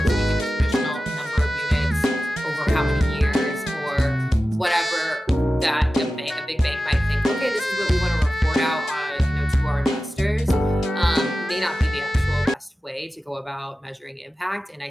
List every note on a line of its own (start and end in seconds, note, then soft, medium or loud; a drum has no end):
0.05 0.35 G#1 loud
0.05 2.63 G#3 medium
0.05 2.64 B3 medium
0.05 2.64 D#4 medium
0.05 2.65 F#4 medium
0.05 0.38 B4 loud
0.05 kick loud
0.05 closed hi-hat loud
0.05 shaker medium
0.10 2.65 G#4 medium
0.28 shaker medium
0.40 0.71 A#4 loud
0.40 closed hi-hat medium
0.40 shaker soft
0.60 kick medium
0.60 high conga medium
0.60 shaker soft
0.72 0.92 G#4 loud
0.72 snare loud
0.72 closed hi-hat medium
0.72 shaker medium
0.93 1.28 B4 medium
0.93 shaker soft
1.06 open hi-hat medium
1.06 high conga soft
1.06 low conga medium
1.06 shaker soft
1.26 1.40 A#4 loud
1.26 shaker soft
1.38 1.93 B4 loud
1.38 kick loud
1.38 closed hi-hat medium
1.38 shaker medium
1.58 shaker soft
1.71 1.99 D#2 loud
1.71 kick loud
1.71 closed hi-hat medium
1.71 high conga medium
1.71 shaker medium
1.91 2.38 G#4 medium
1.91 high conga medium
1.91 shaker soft
2.03 snare loud
2.03 closed hi-hat medium
2.03 shaker medium
2.23 shaker medium
2.36 2.70 A#4 loud
2.36 closed hi-hat medium
2.36 low conga medium
2.36 shaker soft
2.55 shaker soft
2.67 2.96 C2 loud
2.67 5.24 G3 medium
2.67 5.25 A3 medium
2.67 5.25 D4 medium
2.67 5.26 E4 medium
2.67 3.03 C5 loud
2.67 kick loud
2.67 closed hi-hat loud
2.67 shaker medium
2.71 5.27 A4 medium
2.88 shaker medium
3.01 3.21 A#4 medium
3.01 kick loud
3.01 closed hi-hat medium
3.01 low conga medium
3.01 shaker medium
3.21 3.68 A4 medium
3.21 kick medium
3.21 high conga medium
3.21 shaker soft
3.33 snare loud
3.33 closed hi-hat medium
3.33 shaker medium
3.53 shaker soft
3.67 4.01 G4 medium
3.67 closed hi-hat medium
3.67 high conga soft
3.67 low conga medium
3.67 shaker soft
3.87 shaker soft
3.98 4.26 C3 loud
3.98 4.32 F#4 medium
3.98 kick loud
3.98 closed hi-hat medium
3.98 shaker medium
4.19 shaker soft
4.32 4.59 A2 medium
4.32 kick loud
4.32 closed hi-hat medium
4.32 high conga soft
4.32 shaker medium
4.52 high conga medium
4.52 shaker soft
4.65 5.26 A4 loud
5.27 5.57 B1 medium
5.27 7.86 B2 medium
5.27 7.85 F#3 medium
5.27 7.86 C#4 medium
5.27 5.38 D4 soft
5.27 kick loud
5.27 closed hi-hat medium
5.32 7.88 A#4 medium
5.37 7.90 D#4 medium
5.61 closed hi-hat medium
5.82 kick medium
5.94 snare loud
5.94 closed hi-hat medium
6.28 6.44 F#4 medium
6.28 closed hi-hat medium
6.59 7.29 G#4 loud
6.59 kick loud
6.59 closed hi-hat medium
6.92 7.20 G#1 medium
6.92 kick medium
6.92 closed hi-hat medium
7.25 7.61 A#4 loud
7.25 snare loud
7.25 closed hi-hat medium
7.57 8.24 C5 loud
7.57 closed hi-hat medium
7.89 8.17 A1 medium
7.89 kick loud
7.89 closed hi-hat medium
8.22 8.92 A4 loud
8.22 kick medium
8.22 closed hi-hat medium
8.42 kick medium
8.54 snare loud
8.54 closed hi-hat medium
8.87 9.12 G4 medium
8.87 closed hi-hat medium
9.11 10.07 F#4 medium
9.20 9.48 D2 loud
9.20 kick medium
9.20 closed hi-hat medium
9.53 9.81 C2 medium
9.53 kick medium
9.53 closed hi-hat medium
9.86 snare loud
9.86 closed hi-hat medium
10.18 10.46 D2 medium
10.18 closed hi-hat medium
10.38 closed hi-hat soft
10.48 10.78 G1 loud
10.48 12.54 G3 medium
10.48 12.54 B3 medium
10.48 12.54 D4 medium
10.48 12.54 F#5 medium
10.48 kick loud
10.48 closed hi-hat medium
10.53 12.54 A4 medium
10.83 11.51 G4 medium
10.83 closed hi-hat medium
11.03 kick medium
11.15 snare loud
11.15 closed hi-hat medium
11.49 12.47 A4 loud
11.49 open hi-hat soft
11.81 kick loud
11.81 closed hi-hat medium
12.14 12.42 F#1 medium
12.14 kick medium
12.14 closed hi-hat medium
12.46 12.54 C#5 loud
12.46 snare loud
12.46 closed hi-hat medium